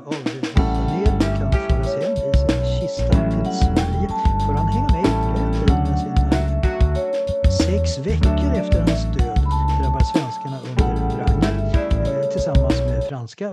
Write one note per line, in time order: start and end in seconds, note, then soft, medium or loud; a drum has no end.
0.00 0.20 A#3 medium
0.00 0.21 E4 medium
0.00 0.21 F#4 medium
0.00 0.22 C#5 medium
0.11 snare medium
0.26 snare medium
0.43 snare medium
0.55 0.84 A1 loud
0.55 3.07 G3 medium
0.55 3.08 A3 medium
0.55 3.08 C#4 medium
0.55 3.09 E4 medium
0.55 3.09 A4 medium
0.55 1.17 F#5 medium
0.55 kick loud
0.55 crash loud
0.75 closed hi-hat medium
0.88 closed hi-hat medium
1.06 1.45 G1 medium
1.06 kick loud
1.06 closed hi-hat medium
1.20 1.35 C#4 medium
1.20 1.35 E4 medium
1.20 1.35 G4 medium
1.20 1.87 E5 medium
1.20 snare loud
1.20 tambourine loud
1.37 closed hi-hat soft
1.52 1.99 C#4 medium
1.52 1.99 E4 medium
1.52 1.99 G4 loud
1.52 muted fingered electric bass stroke soft
1.52 kick medium
1.52 closed hi-hat medium
1.69 1.82 A1 loud
1.69 kick medium
1.69 closed hi-hat medium
1.83 3.09 C#5 medium
1.83 closed hi-hat medium
2.01 snare soft
2.01 closed hi-hat medium
2.16 muted fingered electric bass stroke soft
2.16 closed hi-hat medium
2.34 2.46 C#2 medium
2.34 kick loud
2.34 closed hi-hat medium
2.49 2.76 B1 medium
2.49 snare loud
2.49 tambourine medium
2.67 closed hi-hat soft
2.81 closed hi-hat medium
2.97 3.11 A#1 loud
2.97 snare soft
2.97 closed hi-hat medium
3.10 3.40 A1 loud
3.10 5.01 F#3 medium
3.10 4.99 G3 medium
3.10 4.99 A3 medium
3.10 5.00 C#4 medium
3.10 5.00 E4 medium
3.10 kick loud
3.10 closed hi-hat medium
3.14 3.46 E5 loud
3.31 closed hi-hat medium
3.45 3.78 F#5 loud
3.45 closed hi-hat medium
3.62 4.01 E1 loud
3.62 kick medium
3.62 closed hi-hat medium
3.76 4.10 G5 loud
3.76 snare loud
3.76 tambourine medium
3.93 closed hi-hat soft
4.09 5.33 A5 loud
4.09 muted fingered electric bass stroke soft
4.09 closed hi-hat medium
4.25 4.79 G1 loud
4.25 kick medium
4.25 closed hi-hat medium
4.40 closed hi-hat medium
4.57 closed hi-hat medium
4.72 closed hi-hat medium
4.89 kick loud
4.89 closed hi-hat medium
5.03 5.58 A1 medium
5.03 5.67 G3 medium
5.03 5.65 A3 medium
5.03 5.66 C#4 medium
5.03 5.68 E4 medium
5.03 5.68 A4 medium
5.03 snare loud
5.03 tambourine medium
5.23 closed hi-hat medium
5.36 closed hi-hat medium
5.53 snare soft
5.53 closed hi-hat medium
5.66 5.95 D2 loud
5.66 8.18 F#3 medium
5.66 8.19 A3 medium
5.66 8.19 C#4 medium
5.66 8.20 D4 medium
5.66 8.20 A4 medium
5.66 6.34 F#5 loud
5.66 kick loud
5.66 closed hi-hat medium
5.85 closed hi-hat medium
5.99 closed hi-hat medium
6.17 6.56 C#2 medium
6.17 kick loud
6.17 closed hi-hat medium
6.31 6.46 F#3 medium
6.31 6.46 D4 medium
6.31 6.46 F#4 medium
6.31 6.97 E5 loud
6.31 snare loud
6.31 tambourine medium
6.48 closed hi-hat soft
6.63 7.10 F#3 medium
6.63 7.10 D4 medium
6.63 7.10 F#4 loud
6.63 muted fingered electric bass stroke soft
6.63 kick medium
6.63 closed hi-hat medium
6.81 6.93 D2 medium
6.81 kick medium
6.81 closed hi-hat medium
6.95 7.87 C#5 medium
6.95 closed hi-hat medium
7.13 snare soft
7.13 closed hi-hat soft
7.27 muted fingered electric bass stroke soft
7.27 closed hi-hat medium
7.44 7.57 F#2 medium
7.44 kick medium
7.44 closed hi-hat medium
7.59 7.87 E2 medium
7.59 snare loud
7.59 tambourine medium
7.78 closed hi-hat soft
7.92 closed hi-hat medium
8.08 8.21 D#2 medium
8.08 snare soft
8.08 closed hi-hat medium
8.21 8.50 D2 loud
8.21 10.73 F#3 medium
8.21 10.74 A3 medium
8.21 10.75 D4 medium
8.21 10.75 A4 medium
8.21 kick loud
8.21 closed hi-hat medium
8.25 8.57 E5 medium
8.41 closed hi-hat medium
8.55 8.89 D5 medium
8.55 closed hi-hat medium
8.72 9.11 A1 medium
8.72 kick medium
8.72 closed hi-hat medium
8.87 9.01 E5 medium
8.87 snare loud
8.87 tambourine loud
9.04 closed hi-hat soft
9.19 9.31 F#5 medium
9.19 muted fingered electric bass stroke soft
9.19 kick loud
9.19 closed hi-hat medium
9.36 9.90 C#2 medium
9.36 kick medium
9.36 closed hi-hat medium
9.46 9.51 B5 medium
9.51 10.43 A5 loud
9.51 closed hi-hat medium
9.68 snare soft
9.68 closed hi-hat medium
9.83 closed hi-hat medium
10.00 kick medium
10.00 closed hi-hat medium
10.14 snare loud
10.14 tambourine medium
10.34 closed hi-hat soft
10.47 open hi-hat medium
10.63 snare soft
10.63 closed hi-hat soft
10.77 11.06 A1 loud
10.77 13.09 C#3 medium
10.77 13.09 G3 medium
10.77 13.09 A3 medium
10.77 13.09 E4 medium
10.77 13.09 A4 medium
10.77 11.45 F#5 medium
10.77 kick loud
10.77 closed hi-hat loud
10.96 closed hi-hat medium
11.10 closed hi-hat medium
11.27 11.67 G1 medium
11.27 kick loud
11.27 closed hi-hat medium
11.42 11.57 A3 medium
11.42 11.57 C#4 medium
11.42 11.57 E4 medium
11.42 11.76 E5 medium
11.42 snare loud
11.42 tambourine medium
11.58 closed hi-hat soft
11.74 12.21 C#3 medium
11.74 12.21 A3 medium
11.74 12.21 E4 medium
11.74 12.08 D5 medium
11.74 muted fingered electric bass stroke soft
11.74 kick medium
11.74 closed hi-hat medium
11.91 12.04 A1 medium
11.91 kick medium
11.91 closed hi-hat medium
12.05 13.09 C#5 medium
12.05 closed hi-hat loud
12.23 closed hi-hat medium
12.37 muted fingered electric bass stroke soft
12.37 closed hi-hat medium
12.55 12.68 C#2 loud
12.55 kick loud
12.55 closed hi-hat medium
12.70 12.97 B1 medium
12.70 snare loud
12.70 tambourine medium
12.88 closed hi-hat medium
13.01 closed hi-hat medium